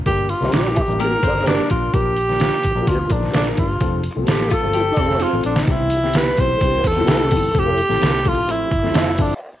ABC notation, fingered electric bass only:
X:1
M:4/4
L:1/16
Q:1/4=128
K:Fmix
V:1 name="Fingered electric bass" clef=bass
G,,,3 C,, B,,,3 A,,,3 G,,,4 B,,,2 | B,,,4- B,,, z A,,, B,,, D,,2 B,,,2 B,,,2 G,,,2 | F,,,3 C,, A,,,3 G,,,3 F,,,3 A,,, B,,,2 | [K:C] C,,6 B,,,2 C,,2 E,,2 C,,2 G,,,2 |
F,,,3 A,,, C,,3 A,,,3 G,,,2 F,,,2 G,,,2 |]